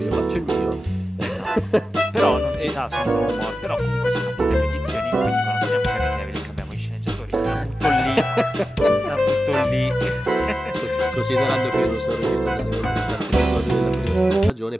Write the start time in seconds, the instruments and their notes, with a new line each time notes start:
0.10 upright bass D2, grand piano F#3 B3 E4 A4, snare, open hi-hat
0.35 kick
0.48 grand piano F#3 B3 E4 A4, snare, closed hi-hat
0.72 open hi-hat
0.84 upright bass F#2, open hi-hat
1.21 snare, closed hi-hat
1.44 trumpet section F4 B4 E5 A5, muted upright bass stroke, open hi-hat
1.57 upright bass G2, open hi-hat
1.94 saxophone section E5, snare, closed hi-hat
2.17 grand piano A3 D4 G4 B4, saxophone section D5, snare, ride
2.31 upright bass D2
2.54 kick
2.67 snare, closed hi-hat
2.91 trumpet section F4 B4 D5 G#5, saxophone section C#5, open hi-hat
3.04 upright bass G#1, grand piano B3 D4 F4 A#4, open hi-hat
3.28 saxophone section B4, snare
3.41 snare, closed hi-hat
3.64 upright bass A1, saxophone section D5, open hi-hat
3.77 upright bass B1, saxophone section A#4, open hi-hat
4.04 saxophone section B4
4.14 snare, closed hi-hat
4.38 upright bass C#2, grand piano F#3 B3 E4 A4, open hi-hat
4.50 upright bass D2, open hi-hat
4.54 saxophone section C5
4.86 saxophone section D#5, snare, closed hi-hat
4.91 saxophone section E5
5.00 upright bass E2
5.11 upright bass C2, grand piano G3 C4 F#4 B4, open hi-hat
5.22 upright bass A2, saxophone section F5, open hi-hat
5.28 saxophone section F#5
5.61 saxophone section B4, snare, closed hi-hat
5.84 trumpet section E4 B4 C5 F#5, kick, ride
5.89 saxophone section C5
5.98 upright bass D2, trumpet section E4 B4 C5 F#5
6.34 snare, closed hi-hat
6.58 kick, open hi-hat
6.71 upright bass A1, open hi-hat
7.07 upright bass G1, snare, closed hi-hat
7.30 grand piano B3 E4 A4 C#5, open hi-hat
7.44 upright bass A1, trumpet section F#4 B4 C#5 G5, open hi-hat
7.80 trumpet section B4 C#5 F#5 G5, snare, closed hi-hat
7.84 saxophone section F#5
8.04 upright bass G#1, saxophone section E5, open hi-hat
8.17 upright bass E1, open hi-hat
8.54 snare, closed hi-hat
8.77 grand piano A3 D4 G4 B4, muted upright bass stroke, kick, ride
8.81 saxophone section D5
8.90 upright bass G1
9.17 saxophone section C5
9.27 snare, closed hi-hat
9.51 trumpet section F4 B4 E5 A5, saxophone section D5, snare, open hi-hat
9.64 upright bass B1, open hi-hat
9.90 saxophone section B4
10.00 snare, closed hi-hat
10.25 grand piano F#3 B3 E4 A4, trumpet section E4 C5 F#5 B5, saxophone section C5, muted upright bass stroke, open hi-hat
10.38 upright bass D2, open hi-hat
10.74 upright bass D#2, snare, closed hi-hat
10.98 trumpet section E4 B4 C5 F#5, snare, open hi-hat
11.12 upright bass A1, open hi-hat
11.35 trumpet section E4 C5 F#5 B5
11.48 snare, closed hi-hat
11.72 upright bass C2, grand piano F#3 B3 E4 A4, open hi-hat
11.84 upright bass D2, open hi-hat
12.09 snare
12.22 upright bass C2, grand piano F#3 B3 E4 A4, snare, closed hi-hat
12.46 trumpet section E4 B4 C5 F#5
12.59 upright bass A1, high tom
12.71 snare
12.83 trumpet section E4 B4 C5 F#5, floor tom
12.96 snare
13.08 snare
13.18 muted upright bass stroke, snare
13.32 upright bass D2, saxophone section F#3 C4 E4 B4, grand piano G3 C4 F#4 B4, kick, snare, crash
13.56 kick
13.68 upright bass C2, grand piano F#3 B3 E4 B4, hi-hat pedal, ride
13.93 ride
14.06 upright bass E2, ride
14.10 trombone F#3
14.30 trombone G3, snare
14.43 upright bass F#2, trombone A3, hi-hat pedal, ride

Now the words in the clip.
io faccio il mio. Esatto. Però non si E- sa, sono rumor. Però comunque sono partite petizioni in cui dicono teniamoci Henry Cavill e cambiamo gli sceneggiatori. La butto lì, la butto lì. Cos- considerando che io non sono riuscito ad andare oltre il terzo episodio della prima stagione,